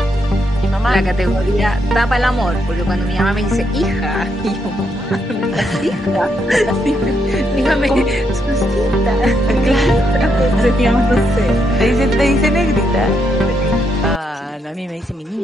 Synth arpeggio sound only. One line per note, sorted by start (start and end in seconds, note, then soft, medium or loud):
0.00 0.11 D5 medium
0.32 0.50 G3 medium
0.63 0.74 G3 medium
0.95 1.06 G3 medium
1.27 1.46 A#3 medium
1.59 1.87 G3 medium
1.91 2.19 A#4 loud
2.23 2.34 D5 medium
2.55 2.73 G3 medium
2.87 2.98 G3 medium
3.19 3.30 G3 loud
3.51 3.69 A#3 medium
3.83 4.10 G3 medium
4.15 4.33 G4 medium
4.47 4.74 G4 medium
4.79 4.90 G3 medium
5.11 5.38 G3 medium
5.43 5.70 A#4 medium
5.75 5.86 D5 medium
6.07 6.25 G3 medium
6.38 6.49 G3 medium
6.70 6.81 G3 medium
7.02 7.20 A#3 medium
7.34 7.61 G3 medium
7.65 7.93 A#4 loud
7.97 8.09 D5 medium
8.29 8.48 G3 medium
8.62 8.72 G3 medium
8.93 9.04 G3 loud
9.25 9.44 A#3 medium
9.57 9.85 G3 medium
9.89 10.16 A#4 loud
10.21 10.32 D5 medium
10.53 10.71 G3 medium
10.85 10.96 G3 medium
11.17 11.28 G3 loud
11.49 11.67 A#3 medium
11.80 12.08 G3 medium
12.12 12.40 A#4 loud
12.44 12.55 D5 medium
12.76 12.95 G3 medium
13.08 13.19 G3 medium
13.40 13.51 G3 loud
13.72 13.91 A#3 medium
14.04 14.15 G3 medium